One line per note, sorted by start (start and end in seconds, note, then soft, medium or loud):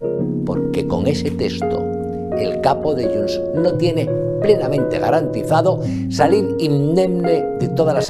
0.00 0.15 C#3 medium
0.00 0.15 F3 medium
0.00 0.16 G#3 medium
0.00 0.16 C4 medium
0.00 0.04 F4 medium
0.00 0.21 A#4 medium
0.00 0.21 C5 soft
0.00 0.21 C#5 medium
0.00 0.21 D#5 medium
0.04 0.37 F4 soft
0.04 0.37 G#4 medium
0.19 0.89 C#3 medium
0.19 0.90 F3 medium
0.19 0.90 A#3 medium
0.19 0.90 B3 medium
0.19 0.91 D#4 medium
0.56 1.57 C#4 medium
0.56 1.64 A#4 medium
0.90 1.92 F#2 medium
0.90 1.92 F3 soft
0.90 1.92 A#3 medium
1.62 2.28 G#4 medium
1.62 2.33 F5 loud
2.32 2.98 F#4 medium
2.32 3.04 D#5 medium
3.04 3.53 F4 medium
3.04 3.58 C#5 medium
3.57 4.05 D#4 medium
3.57 4.09 B4 medium
3.73 4.21 A#2 medium
3.73 4.20 B2 medium
3.73 4.21 D#3 medium
4.07 4.41 F4 medium
4.07 4.44 C#5 medium
4.42 4.76 F#4 medium
4.42 4.78 D#5 loud
4.78 5.81 D#4 medium
4.78 5.80 B4 medium
5.50 5.81 A#2 medium
5.50 5.81 B2 medium
5.50 5.81 D#3 soft
5.85 6.51 G#2 medium
5.85 6.52 F#3 medium
5.85 6.52 C4 medium
6.19 7.21 C#4 medium
6.19 7.21 A#4 medium
7.24 7.92 G#4 medium
7.24 7.97 F5 loud
7.60 8.05 C3 medium
7.60 8.05 C#3 medium
7.60 8.05 F3 medium
7.97 8.05 G#4 medium
7.97 8.05 D#5 loud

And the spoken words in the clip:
Porque con ese texto el capo de Junts no tiene plenamente garantizado salir indemne de todas las